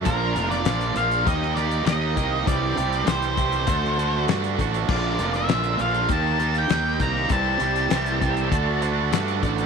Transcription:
<<
  \new Staff \with { instrumentName = "Lead electric guitar" } { \time 4/4 \key c \lydian \tempo 4 = 99 bes'8. d''8. f''8 ees''8 d''8 ees''4 | d''4 c''2 r4 | d''8. e''8. f''8 a''8. g''8. bes''8 | a''2. r4 | }
  \new Staff \with { instrumentName = "Tonewheel organ" } { \time 4/4 \key c \lydian <d' f' bes'>2 <ees' g' bes'>2 | <e' g' c''>2 <d' fis' a'>2 | <d' f' bes'>2 <ees' g' bes'>2 | <e' g' c''>2 <d' fis' a'>2 | }
  \new Staff \with { instrumentName = "Overdriven electric guitar" } { \time 4/4 \key c \lydian <bes, f bes d' f'>8 <bes, f bes d' f'>8 <bes, f bes d' f'>8 <bes, f bes d' f'>8 <ees bes ees' g'>8 <ees bes ees' g'>8 <ees bes ees' g'>8 <ees bes ees' g'>8 | <c e g c' g'>8 <c e g c' g'>8 <c e g c' g'>8 <c e g c' g'>8 <d a d' fis'>8 <d a d' fis'>8 <d a d' fis'>8 <d a d' fis'>8 | <bes, d bes d' f'>8 <bes, d bes d' f'>8 <bes, d bes d' f'>8 <bes, d bes d' f'>8 <ees bes ees' g'>8 <ees bes ees' g'>8 <ees bes ees' g'>8 <ees bes ees' g'>8 | <c e g c' g'>8 <c e g c' g'>8 <c e g c' g'>8 <c e g c' g'>8 <d a d' fis'>8 <d a d' fis'>8 <d a d' fis'>8 <d a d' fis'>8 | }
  \new Staff \with { instrumentName = "Fingered electric bass" } { \clef bass \time 4/4 \key c \lydian bes,,8 f,,8 bes,,8 bes,,8 ees,4 ees,8 c,8 | c,8 c,8 c,4 d,4 g,8 a,,8 | bes,,8 f,,8 bes,,8 bes,,8 ees,4 ees,8 c,8 | c,8 c,8 c,4 d,4 g,8 a,,8 | }
  \new DrumStaff \with { instrumentName = "Drums" } \drummode { \time 4/4 <hh bd>8 hh16 <hh sn>16 <hh sn>16 hh16 hh16 hh16 <hh bd>16 sn16 <hh sn>16 hh16 <hh sn>8 <hh bd>8 | <hh bd>8 hh16 hh16 <hh sn>16 hh16 <hh bd>16 hh16 <hh bd>16 sn16 hh8 <hh sn>16 hh16 <hh bd>16 hh16 | <cymc bd>8 hh16 <hh sn>16 <hh sn>16 hh16 hh16 hh16 <hh bd>8 <hh sn>16 hh16 <hh sn>8 <hh bd>8 | <hh bd>8 hh16 hh16 <hh sn>16 hh16 <hh bd>16 hh16 <hh bd>8 hh8 <hh sn>16 hh16 <hh bd>16 hh16 | }
>>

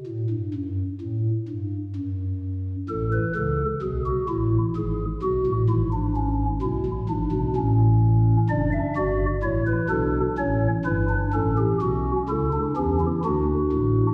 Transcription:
<<
  \new Staff \with { instrumentName = "Pipe organ" } { \time 3/4 \key a \mixolydian \tempo 4 = 64 << { a,16 g,16 fis,8 a,8 g,8 fis,4 | r2. | r2. | d''16 e''16 d''8 cis''16 b'16 a'8 cis''8 b'8 |
a'16 g'16 fis'8 a'8 g'8 fis'4 | } \\ { r2. | a'16 b'16 a'8 gis'16 fis'16 e'8 gis'8 fis'8 | e'16 d'16 cis'8 e'8 d'8 cis'4 | d'8 fis'8 e'8 d'8 cis'8 e'16 d'16 |
cis'4 e'16 d'16 cis'16 e'16 d'4 | } >> }
  \new Staff \with { instrumentName = "Pipe organ" } { \clef bass \time 3/4 \key a \mixolydian r2. | <a,, a,>8 <cis, cis>8 <b,, b,>8 <a,, a,>8 <gis,, gis,>8 <b,, b,>16 <a,, a,>16 | <gis,, gis,>4 <b,, b,>16 <a,, a,>16 <gis,, gis,>16 <b,, b,>16 <a,, a,>4 | <fis,, fis,>8 <g,, g,>8 <a,, a,>8 <b,, b,>8 <a,, a,>8 <g,, g,>8 |
<a,, a,>8 <b,, b,>8 <cis, cis>8 <e, e>8 <d, d>8 <a,, a,>8 | }
>>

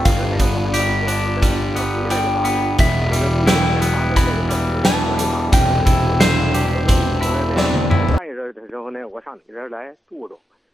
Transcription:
<<
  \new Staff \with { instrumentName = "Electric slide guitar" } { \time 4/4 \key g \mixolydian \tempo 4 = 88 f''2. g''4 | e''4 g''4 b''4 a''4 | g''2. d''4 | }
  \new Staff \with { instrumentName = "Harmonium" } { \time 4/4 \key g \mixolydian << { <f' d''>1~ | <f' d''>1~ | <f' d''>1 | } \\ { d'1 | <e' g'>1 | <c' d'>1 | } >> }
  \new Staff \with { instrumentName = "Harmonium" } { \clef bass \time 4/4 \key g \mixolydian g1 | e1~ | e1 | }
  \new Staff \with { instrumentName = "Clean electric guitar" } { \time 4/4 \key g \mixolydian g,8 b8 g'8 d'8 g8 b8 g8 b8 | e,8 g8 e'8 b8 e8 g8 e8 g8 | c8 e'8 c''8 g'8 c'8 e'8 c'8 e'8 | }
  \new Staff \with { instrumentName = "Picked electric bass" } { \clef bass \time 4/4 \key g \mixolydian g,,1 | e,,1 | e,,1 | }
  \new DrumStaff \with { instrumentName = "Drums" } \drummode { \time 4/4 <hh bd>8 <hh bd>8 hh8 hh8 <hh bd>8 hh8 hh8 hh8 | <hh bd>8 hh8 <hh sn>8 hh8 <hh bd>8 hh8 <hh sn>8 hh8 | <hh bd>8 <hh bd>8 <hh sn>8 hh8 <hh bd>8 hh8 sn16 tommh16 toml16 tomfh16 | }
>>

